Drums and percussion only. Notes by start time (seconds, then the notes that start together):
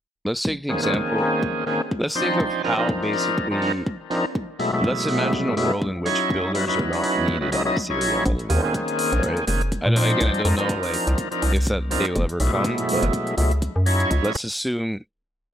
0.45 kick
0.69 open hi-hat
0.94 kick
1.18 open hi-hat
1.43 kick
1.67 open hi-hat
1.91 kick
2.16 open hi-hat
2.40 kick
2.65 open hi-hat
2.89 kick
3.03 open hi-hat
3.13 open hi-hat
3.38 kick
3.62 open hi-hat
3.86 kick
4.11 open hi-hat
4.35 kick
4.60 open hi-hat
4.84 kick
5.08 open hi-hat
5.33 kick
5.57 open hi-hat
5.82 kick
6.06 open hi-hat
6.30 kick
6.55 open hi-hat
6.79 kick
6.93 open hi-hat
7.04 open hi-hat
7.28 kick
7.52 open hi-hat
7.77 kick
8.01 open hi-hat
8.26 kick, closed hi-hat
8.39 closed hi-hat
8.50 open hi-hat
8.74 kick, closed hi-hat
8.88 closed hi-hat
8.99 open hi-hat
9.12 closed hi-hat
9.23 kick, closed hi-hat
9.37 closed hi-hat
9.47 open hi-hat
9.61 closed hi-hat
9.72 kick, closed hi-hat
9.96 open hi-hat
10.10 closed hi-hat
10.21 kick, closed hi-hat
10.34 closed hi-hat
10.45 open hi-hat
10.59 closed hi-hat
10.69 kick, closed hi-hat
10.83 open hi-hat
10.94 open hi-hat
11.07 closed hi-hat
11.18 kick, closed hi-hat
11.32 closed hi-hat
11.42 open hi-hat
11.56 closed hi-hat
11.67 kick, closed hi-hat
11.91 open hi-hat
12.05 closed hi-hat
12.16 kick, closed hi-hat
12.29 closed hi-hat
12.40 open hi-hat
12.64 kick, closed hi-hat
12.78 closed hi-hat
12.89 open hi-hat
13.03 closed hi-hat
13.13 kick, closed hi-hat
13.27 closed hi-hat
13.38 open hi-hat
13.51 closed hi-hat
13.62 kick, closed hi-hat
13.86 open hi-hat
14.00 closed hi-hat
14.11 kick, closed hi-hat
14.24 closed hi-hat